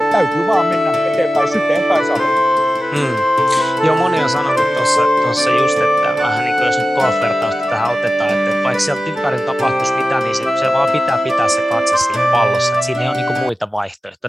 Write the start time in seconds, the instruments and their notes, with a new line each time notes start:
Already playing: steel-string acoustic guitar D3 F#4 A4, accordion A4
0.11 steel-string acoustic guitar A4
0.32 steel-string acoustic guitar F#4
0.53 steel-string acoustic guitar E4, accordion E5
0.72 steel-string acoustic guitar F#4
0.94 steel-string acoustic guitar D3 A4
1.13 steel-string acoustic guitar F#4
1.35 steel-string acoustic guitar A4, accordion D5
1.41 accordion E5
1.52 steel-string acoustic guitar F#4, accordion D5
1.75 steel-string acoustic guitar E4
1.95 steel-string acoustic guitar F#4, accordion B4
2.15 steel-string acoustic guitar C3 A4, accordion C5
2.36 steel-string acoustic guitar E4
2.57 steel-string acoustic guitar A4
2.75 steel-string acoustic guitar E4
2.81 accordion B4
2.96 steel-string acoustic guitar C4
3.01 accordion C5
3.17 steel-string acoustic guitar E4
3.37 steel-string acoustic guitar C3 A4
3.57 steel-string acoustic guitar E4, accordion B4
3.77 steel-string acoustic guitar A4, accordion A4
3.97 steel-string acoustic guitar E4
4.16 steel-string acoustic guitar C4, accordion B4
4.36 steel-string acoustic guitar E4
4.48 accordion D5
4.56 steel-string acoustic guitar D3 A4, accordion C5
4.77 steel-string acoustic guitar F#4
4.96 steel-string acoustic guitar A4
5.17 steel-string acoustic guitar F#4
5.37 steel-string acoustic guitar C4, accordion D5
5.58 steel-string acoustic guitar F#4
5.76 steel-string acoustic guitar D3 A4
5.97 steel-string acoustic guitar F#4
6.17 steel-string acoustic guitar A4, accordion F#5
6.37 steel-string acoustic guitar F#4
6.58 steel-string acoustic guitar C4
6.80 steel-string acoustic guitar F#4
7.00 steel-string acoustic guitar G3 B4, accordion E5
7.22 steel-string acoustic guitar G4
7.42 steel-string acoustic guitar B4
7.51 accordion F#5
7.60 steel-string acoustic guitar G4, accordion E5
7.68 accordion D5
7.78 accordion E5
7.85 steel-string acoustic guitar D4, accordion D5
8.07 steel-string acoustic guitar G4
8.29 steel-string acoustic guitar G3 B4
8.51 steel-string acoustic guitar G4
8.73 accordion B4, steel-string acoustic guitar B4
8.96 steel-string acoustic guitar G4
9.16 steel-string acoustic guitar D4, accordion A4
9.38 steel-string acoustic guitar G4
9.59 steel-string acoustic guitar C3 C5, accordion G4
9.80 steel-string acoustic guitar E4
10.00 steel-string acoustic guitar C5
10.21 steel-string acoustic guitar E4
10.43 steel-string acoustic guitar C4, accordion E5
10.65 steel-string acoustic guitar E4
10.87 steel-string acoustic guitar C3 C5
11.09 steel-string acoustic guitar E4
11.25 accordion E5
11.30 steel-string acoustic guitar C5, accordion D5
11.52 steel-string acoustic guitar E4
11.71 steel-string acoustic guitar C4
11.93 steel-string acoustic guitar E4, accordion C5
12.14 steel-string acoustic guitar B2 B4, accordion D5
12.35 steel-string acoustic guitar G4
12.55 steel-string acoustic guitar B4
12.74 steel-string acoustic guitar G4, accordion E5
12.95 steel-string acoustic guitar D4, accordion F#5
13.15 steel-string acoustic guitar G4
13.35 steel-string acoustic guitar B2 B4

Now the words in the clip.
Että täytyy vaan mennä eteenpäin syteen tai saveen. Mm. Joo, moni on sanonut tuossa just, että vähän niin kuin jos nyt golfvertausta tähän otetaan, että, että vaikka sieltä ympärillä tapahtuisi mitä, niin se, se vaan pitää pitää se katse siinä pallossa, että siinä ei ole niin kuin muita vaihtoehtoja.